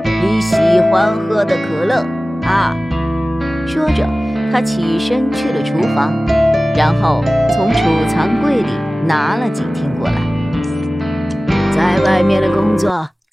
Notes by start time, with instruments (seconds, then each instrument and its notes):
0.04 upright bass A1, clean electric guitar A2 E4, steel-string acoustic guitar C#5
0.52 clean electric guitar G3, steel-string acoustic guitar E5
0.99 clean electric guitar E3
1.48 clean electric guitar C#4, steel-string acoustic guitar C#5
1.94 clean electric guitar E2
2.42 upright bass A1, clean electric guitar E4
2.91 upright bass C#2, clean electric guitar E3
3.41 clean electric guitar C#4
3.87 clean electric guitar D2 F4, upright bass D2
4.35 clean electric guitar A3
4.83 clean electric guitar D3
5.32 clean electric guitar C4, steel-string acoustic guitar D5
5.79 clean electric guitar A2, steel-string acoustic guitar F5
6.26 upright bass D2, clean electric guitar F4, steel-string acoustic guitar E5
6.54 steel-string acoustic guitar D5
6.75 upright bass A#1, clean electric guitar D3, steel-string acoustic guitar D5
7.22 clean electric guitar C4, steel-string acoustic guitar E5
7.49 steel-string acoustic guitar F5
7.69 upright bass A1, clean electric guitar A2 D3 G3 A3 D4
7.74 steel-string acoustic guitar G5
8.18 clean electric guitar G3
8.64 clean electric guitar D3
8.94 steel-string acoustic guitar F5
9.12 clean electric guitar A3
9.58 clean electric guitar E2
10.05 upright bass A1, clean electric guitar D4
10.53 upright bass E2, clean electric guitar D3
11.01 clean electric guitar A3
11.48 upright bass G1, clean electric guitar G2 E3 G3 D4 G4
11.52 steel-string acoustic guitar A#4
11.96 clean electric guitar G3, steel-string acoustic guitar C5
12.43 clean electric guitar E3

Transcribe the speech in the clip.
你喜欢喝的可乐啊。说着，他起身去了厨房，然后从储藏柜里拿了几听过来。在外面的工作